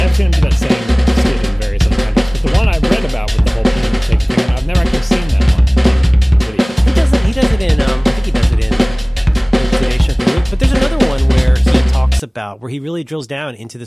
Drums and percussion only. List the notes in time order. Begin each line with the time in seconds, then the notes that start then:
0.06 snare
0.14 closed hi-hat
0.33 closed hi-hat
0.43 kick
0.51 kick, closed hi-hat
0.61 snare
0.69 snare, open hi-hat
0.80 snare
0.89 snare, closed hi-hat
0.98 snare
1.07 snare, closed hi-hat
1.17 snare, closed hi-hat
1.25 snare, closed hi-hat
1.35 snare
1.43 snare, closed hi-hat
1.62 closed hi-hat
1.80 kick, closed hi-hat
1.91 snare
1.98 snare, closed hi-hat
2.17 snare, closed hi-hat
2.28 closed hi-hat
2.35 closed hi-hat
2.46 snare
2.54 kick, closed hi-hat
2.64 kick
2.73 closed hi-hat
2.83 snare
2.91 snare, closed hi-hat
3.00 snare
3.09 closed hi-hat
3.28 closed hi-hat
3.38 kick
3.46 snare, closed hi-hat
3.65 snare, open hi-hat
3.75 snare
3.83 snare, closed hi-hat
3.93 snare
4.02 closed hi-hat
4.12 kick
4.20 closed hi-hat
4.29 snare
4.37 snare, closed hi-hat
4.48 kick
4.57 closed hi-hat
4.75 kick, closed hi-hat
4.85 snare
4.93 snare, closed hi-hat
5.11 snare, closed hi-hat
5.22 closed hi-hat
5.29 closed hi-hat
5.40 snare
5.48 kick, closed hi-hat
5.58 kick
5.67 closed hi-hat
5.77 snare
5.84 snare, closed hi-hat
5.95 snare
6.03 kick, closed hi-hat
6.14 kick
6.22 closed hi-hat
6.32 kick
6.40 snare, closed hi-hat
6.59 snare, open hi-hat
6.69 snare
6.77 kick, closed hi-hat
6.86 snare
6.96 snare, closed hi-hat
7.13 snare, closed hi-hat
7.24 kick
7.32 closed hi-hat
7.42 snare, closed hi-hat
7.50 kick
7.60 closed hi-hat
7.69 kick, closed hi-hat
7.79 snare
7.87 snare, closed hi-hat
8.05 snare, closed hi-hat
8.16 closed hi-hat
8.24 closed hi-hat
8.34 snare
8.43 kick, closed hi-hat
8.52 kick
8.61 closed hi-hat
8.71 snare
8.79 snare, closed hi-hat
8.89 snare
8.98 closed hi-hat
9.16 closed hi-hat
9.27 kick
9.35 snare, closed hi-hat
9.53 snare, open hi-hat
9.64 snare
9.72 snare, closed hi-hat
9.82 snare
9.91 closed hi-hat
10.00 kick
10.09 closed hi-hat
10.19 snare
10.27 snare, closed hi-hat
10.37 kick
10.45 closed hi-hat
10.63 kick, closed hi-hat
10.74 snare
10.81 snare, closed hi-hat
11.00 snare, closed hi-hat
11.11 closed hi-hat
11.18 closed hi-hat
11.29 snare
11.37 kick, closed hi-hat
11.48 kick
11.56 closed hi-hat
11.66 snare
11.74 snare, closed hi-hat
11.85 snare
11.93 closed hi-hat
12.12 closed hi-hat